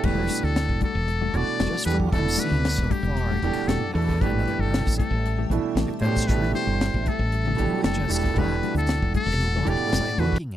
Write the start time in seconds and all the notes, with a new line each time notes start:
0.03 E1 B2 E3 G3 A3 D4 F#4 G4 B4 F#5 A5 D6, kick, crash
0.29 G3 A3 D4 F#4, closed hi-hat
0.43 D2 A4, muted clean electric guitar stroke, snare
0.56 snare, closed hi-hat
0.69 E1, muted clean electric guitar stroke, kick
0.81 G3 A3 D4 F#4 A4, kick, closed hi-hat
0.95 E1
1.08 muted clean electric guitar stroke, closed hi-hat
1.21 G3 A3 D4 F#4
1.34 E1 B2 E3 A3 D4 F#4 D5, closed hi-hat
1.47 muted clean electric guitar stroke
1.59 E1 G3 A3 D4 F#4, snare, closed hi-hat
1.73 A3 D4 F#4, muted fretless electric bass stroke
1.85 E2 B2 E3 A3 D4 G4 B4, muted clean electric guitar stroke, closed hi-hat
1.99 muted clean electric guitar stroke, kick
2.12 E1 B2 E3 A3 D4 E4 A4, kick, closed hi-hat
2.37 G3 A3 D4 F#4 B4, closed hi-hat
2.51 D2, muted clean electric guitar stroke
2.65 snare, closed hi-hat
2.78 E1, muted clean electric guitar stroke, kick
2.90 G3 A3 D4 F#4 G4, kick, closed hi-hat
3.03 E1, muted clean electric guitar stroke
3.17 muted clean electric guitar stroke, closed hi-hat
3.31 G3 A3 D4 F#4
3.42 E1 B2 E3 A3 D4 G4, closed hi-hat
3.57 muted clean electric guitar stroke
3.68 E1 G3 A3 D4 F#4 A4, snare, closed hi-hat
3.81 A3 D4 F#4, muted fretless electric bass stroke
3.93 E2 B2 E3 A3 D4 E4 A4, muted clean electric guitar stroke, open hi-hat
4.09 muted clean electric guitar stroke, kick
4.19 A1 B2 E3 A3 C4 G4 B4 E5 G5, kick, closed hi-hat
4.23 D4 G4
4.47 E3 A3 C4 G4, closed hi-hat
4.59 G1 A4
4.74 snare, closed hi-hat
4.86 A1, muted clean electric guitar stroke, kick
4.97 E3 A3 C4 G4 A4, kick, closed hi-hat
5.11 A1, muted clean electric guitar stroke
5.26 muted clean electric guitar stroke, closed hi-hat
5.39 E3 A3 C4 G4
5.50 A1 B2 E3 A3 D4 E4, muted clean electric guitar stroke, closed hi-hat
5.63 muted fretless electric bass stroke, muted clean electric guitar stroke
5.75 A1 E3 A3 C4 G4, snare, closed hi-hat
5.90 C4 G4, muted fretless electric bass stroke
6.01 A2 B2 E3 C5, muted clean electric guitar stroke, closed hi-hat
6.05 A3 D4 G4
6.16 muted clean electric guitar stroke, kick
6.27 A1 B2 E3 A3 D4 G4 B4, kick, closed hi-hat
6.43 snare
6.54 E3 A3 C4 G4 C5, closed hi-hat
6.67 G1
6.81 snare, closed hi-hat
6.94 A1, muted clean electric guitar stroke, kick
7.06 E3 A3 C4 G4 A4, kick, closed hi-hat
7.19 A1, muted clean electric guitar stroke
7.32 muted clean electric guitar stroke, closed hi-hat
7.47 E3 A3 C4 G4
7.57 A1 B2 E3 A3 D4 G4, muted clean electric guitar stroke, closed hi-hat
7.72 muted fretless electric bass stroke, muted clean electric guitar stroke
7.84 F#1 E3 A3 C4 G4 A4, snare, closed hi-hat
7.98 A3 C4 G4
8.08 E1 B2 E3 A3 D4 G4, open hi-hat
8.14 A4
8.24 muted clean electric guitar stroke, kick, snare
8.34 E1 B2 E3 G3 A3 D4 G4 F#5 D6, kick, closed hi-hat
8.38 A3 D4 F#4 B4
8.63 G3 A3 D4 F#4, closed hi-hat
8.75 D2 A4, muted clean electric guitar stroke
8.89 snare, closed hi-hat
9.02 E1, muted clean electric guitar stroke, kick
9.14 G3 A3 D4 F#4 A4, kick, closed hi-hat
9.26 E1, muted clean electric guitar stroke
9.40 muted clean electric guitar stroke, closed hi-hat
9.57 G3 A3 D4 F#4
9.65 E1 B2 E3 A3 D4 G4, closed hi-hat
9.69 D5
9.80 muted fretless electric bass stroke, muted clean electric guitar stroke
9.92 E1 G3 A3, snare, closed hi-hat
9.97 D4 F#4
10.09 A3 D4 F#4
10.18 E2 B2 E3 A3 D4 F#4 B4, closed hi-hat
10.32 muted clean electric guitar stroke, kick